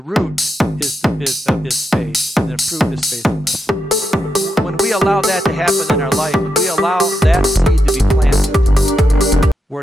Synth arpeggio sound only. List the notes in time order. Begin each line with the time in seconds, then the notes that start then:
3.69 G4
3.91 A4
4.13 G4
4.35 G4
4.57 A4
4.79 G4
5.01 G4
5.24 A4
5.46 G4
5.68 G4
5.90 A4
6.12 G4
6.34 G4
6.56 A4
6.78 G4
7.00 G4
7.22 G4
7.44 G4
7.66 A4
7.88 G4
8.10 G4
8.32 A4
8.54 G4
8.76 G4
8.99 A4
9.21 G4
9.43 G4